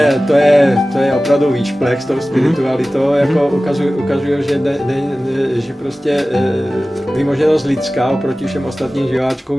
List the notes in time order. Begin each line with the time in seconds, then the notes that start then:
Already playing: B2 B3
0.03 E5
0.17 G3
0.41 G4 F#5
0.64 G3
0.76 G5
0.90 G4
1.12 D4 D5
1.35 B3
1.58 G3
1.82 C3 E5
2.06 E3
2.17 A4
2.31 E3 A3
2.53 D3 C5
2.77 G3
2.85 B4
3.00 G3 B3
3.24 D3 A4
3.49 F#3
3.74 F#3 C4
3.98 G2 A4
4.25 D3
4.53 G3
4.79 D3 G4
5.06 G3
5.32 D3
5.58 B3
5.82 D3
6.10 G3
6.34 G2 G4
6.70 G3 A4
7.07 G3 B3 B4
7.41 G3 C5
7.77 G3 B3 D5
8.09 G3 E5
8.44 F#2 D5
8.81 A3
8.97 C5
9.14 B4